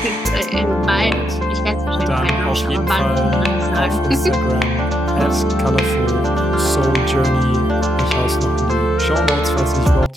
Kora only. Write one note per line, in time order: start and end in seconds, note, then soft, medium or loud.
0.00 0.83 A3 medium
0.00 0.54 D4 medium
0.00 0.70 F4 medium
0.25 1.41 C5 medium
0.54 1.86 D4 medium
0.71 2.16 F4 medium
0.83 2.28 A3 medium
1.41 2.60 C5 medium
1.87 1.99 D4 medium
1.99 3.32 D4 medium
2.16 3.61 F4 medium
2.29 3.74 A3 medium
2.87 4.06 C5 medium
3.32 3.45 D4 medium
3.45 4.78 D4 medium
3.62 5.07 F4 medium
3.74 5.20 A3 medium
4.33 5.52 C5 medium
4.79 4.91 D4 medium
4.91 6.24 D4 medium
5.08 6.53 F4 medium
5.20 6.65 A3 medium
5.78 6.97 C5 medium
6.24 6.36 D4 medium
6.36 7.69 D4 medium
6.53 7.98 F4 medium
6.66 8.11 A3 medium
7.24 8.43 C5 medium
7.70 7.82 D4 medium
7.82 9.15 D4 medium
7.99 9.44 F4 medium
8.11 9.56 A3 medium
8.69 9.88 C5 medium
9.15 9.27 D4 medium
9.28 9.85 D4 medium
9.44 10.02 F4 medium
9.57 10.06 A3 medium
9.86 10.06 D4 medium
10.03 10.06 F4 medium